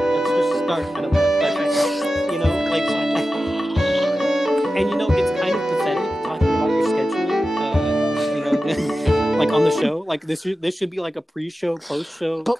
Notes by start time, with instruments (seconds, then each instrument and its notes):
Already playing: steel-string acoustic guitar E2 B2 E3 B3 D4 G4, fiddle B4, alto flute B4
0.25 steel-string acoustic guitar E3 B3 D4 G4, bodhran
0.52 steel-string acoustic guitar B3 D4 G4, bodhran
0.56 steel-string acoustic guitar E3
0.69 steel-string acoustic guitar E3 B3 D4 G4, bodhran
0.82 bodhran
0.96 steel-string acoustic guitar B3 D4 G4, bodhran
1.00 steel-string acoustic guitar E3
1.13 steel-string acoustic guitar G3 B3 D4 G4, fiddle D5, alto flute D5, bodhran
1.26 bodhran
1.41 fiddle E5, alto flute E5
1.56 steel-string acoustic guitar G3 B3 D4 G4, fiddle D5, alto flute D5, bodhran
1.84 fiddle B4, alto flute B4, bodhran
2.02 steel-string acoustic guitar G3 B3 D4 G4, alto flute C#5, fiddle C#5, bodhran
2.16 bodhran
2.29 steel-string acoustic guitar B3 D4 G4, fiddle D5, alto flute D5, bodhran
2.44 steel-string acoustic guitar A2 D3 A3 D4 E4, alto flute E5, fiddle E5, bodhran
2.59 bodhran
2.72 bodhran
2.88 steel-string acoustic guitar D3 A3 D4 E4, bodhran
3.15 steel-string acoustic guitar A3 D4 E4, bodhran
3.32 steel-string acoustic guitar E3 A3 C#4 E4, bodhran
3.47 bodhran
3.60 bodhran
3.76 steel-string acoustic guitar B2 F#3 B3 C#4 D4, fiddle C#5, alto flute C#5, bodhran
3.91 bodhran
4.03 fiddle D5, alto flute D5
4.18 steel-string acoustic guitar F#3 B3, fiddle C#5, alto flute C#5, bodhran
4.23 steel-string acoustic guitar C#4 D4
4.46 steel-string acoustic guitar B3 C#4 D4, fiddle A4, alto flute A4, bodhran
4.64 steel-string acoustic guitar F#3 B3 C#4 D4, fiddle B4, alto flute B4, bodhran
4.79 bodhran
4.92 steel-string acoustic guitar B3 C#4 D4, bodhran
5.09 steel-string acoustic guitar E3 G3 B3 F#4, fiddle B4, alto flute B4, bodhran
5.23 bodhran
5.36 fiddle C#5, alto flute C#5
5.44 fiddle C#5, alto flute C#5
5.52 steel-string acoustic guitar E3 G3 B3 F#4, fiddle B4, alto flute B4, bodhran
5.79 fiddle G4, alto flute G4, bodhran
5.95 steel-string acoustic guitar E3 G3 B3 F#4, fiddle A4, alto flute A4, bodhran
6.11 bodhran
6.24 steel-string acoustic guitar G3 B3 F#4, bodhran
6.40 steel-string acoustic guitar A2 E3 A3 C#4 E4, fiddle A4, alto flute A4, bodhran
6.55 bodhran
6.68 fiddle B4, alto flute B4
6.85 steel-string acoustic guitar E3 A3 C#4 E4, fiddle A4, alto flute A4, bodhran
7.12 steel-string acoustic guitar A3 C#4 E4, fiddle F#4, alto flute F#4, bodhran
7.27 steel-string acoustic guitar E3 A3 C#4, fiddle F#4 G4, alto flute G4, bodhran
7.32 steel-string acoustic guitar E4
7.43 fiddle A4, alto flute A4, bodhran
7.56 steel-string acoustic guitar A3 C#4 E4, bodhran
7.73 steel-string acoustic guitar D2 A2 D3 A3 D4 F#4, fiddle D5, alto flute D5, bodhran
7.88 bodhran
8.03 alto flute E5
8.17 steel-string acoustic guitar D3 A3 D4 F#4, bodhran
8.31 alto flute C#5 D5
8.62 steel-string acoustic guitar D3 A3 D4 F#4, bodhran
8.76 bodhran
8.88 steel-string acoustic guitar D3 A3 D4 F#4, bodhran
9.05 steel-string acoustic guitar D2 A2 D3 A3 D4 E4, fiddle A4, alto flute A4, bodhran
9.20 bodhran
9.33 fiddle B4, alto flute B4
9.48 steel-string acoustic guitar D3 A3 D4 E4, fiddle A4, alto flute A4, bodhran
9.75 steel-string acoustic guitar D3 A3 D4 E4, alto flute F#4, fiddle F#4, bodhran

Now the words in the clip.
Let's just start at a month. Like I, you know, like Something. And you know it's kind of pathetic talking about your scheduling uh you know like on the show like this should- this should be like a pre-show post-show But